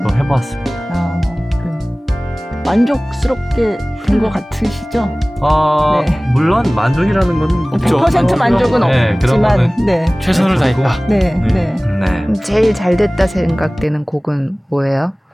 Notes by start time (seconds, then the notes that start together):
Already playing: C4 F4 F5
0.08 A#1 A#2 A#3 D4 C5 G5, kick, closed hi-hat
0.37 closed hi-hat
0.52 G1
0.66 E4 F5, snare, closed hi-hat
0.94 F2 F4, snare, closed hi-hat
1.23 E5, kick, closed hi-hat
1.37 A#1
1.52 D4, kick, closed hi-hat
1.80 A#1, closed hi-hat
2.08 F1 F3 C4 D4 G4 A4 F5, kick, closed hi-hat
2.37 closed hi-hat
2.51 D2
2.65 E4 G5, snare, closed hi-hat
2.94 C2 F4 A5, closed hi-hat
3.22 F5, kick, snare, closed hi-hat
3.37 F1
3.51 D4, kick, closed hi-hat
3.80 F1, closed hi-hat
4.07 G1 G3 D4 F4 A#4 G5, kick, closed hi-hat
4.37 closed hi-hat
4.51 F1
4.65 E4 F5, snare, closed hi-hat
4.93 D2 G3 D4 F4 A#4, snare, closed hi-hat
5.21 kick, closed hi-hat
5.36 G1
5.50 D4, kick, closed hi-hat
5.78 A1 G5, closed hi-hat
6.07 D2 D4, kick, closed hi-hat, shaker
6.36 D3 D4 F4 C5, closed hi-hat
6.50 C2
6.64 E4 A5, snare, closed hi-hat
6.93 A1 F4, closed hi-hat
7.08 A#5
7.21 D3 D4 F4 C5 C6, kick, snare, closed hi-hat, shaker
7.36 D2
7.50 D4, kick, closed hi-hat, shaker
7.65 D6
7.78 D2 D6, closed hi-hat, shaker
8.07 A#1 A#2 A#3 D4 C5, kick, closed hi-hat, shaker
8.23 C6
8.36 A#5, closed hi-hat
8.50 G1
8.64 E4, snare, closed hi-hat
8.79 A5
8.93 F2 A#2 A#3 D4 F4 C5 G5, closed hi-hat
9.21 F5, kick, closed hi-hat, shaker
9.36 A#1
9.49 D4, kick, closed hi-hat, shaker
9.65 A5
9.78 A#1 A#5, closed hi-hat, shaker
10.07 F1 F3 C4 D4 G4 A4 G5, kick, closed hi-hat, shaker
10.35 closed hi-hat
10.50 D2 A5
10.64 E4 F5, snare, closed hi-hat
10.92 C2 F3 C4 F4 G4 C5, closed hi-hat
11.09 G5
11.21 F5, kick, closed hi-hat, shaker
11.35 F1
11.49 D4, kick, closed hi-hat, shaker
11.66 E5
11.77 C2 D5, closed hi-hat, shaker
12.06 D2 D3 D4 F4 A4, kick, closed hi-hat, shaker
12.35 E5, closed hi-hat
12.51 C2
12.63 E4 F5, snare, closed hi-hat
12.92 A1 F4, closed hi-hat
13.21 kick, snare, shaker
13.36 D2
13.49 D4, high tom, shaker
13.64 mid tom
13.78 D2, mid tom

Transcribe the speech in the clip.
또 해보았습니다. 아, 네. 만족스럽게 된 것 같으시죠? 어 네. 물론 만족이라는 건 없죠. 100% 만족은 네, 없지만, 네. 최선을 좋고. 다했다. 네, 네. 네. 네. 음, 제일 잘 됐다 생각되는 곡은 뭐예요?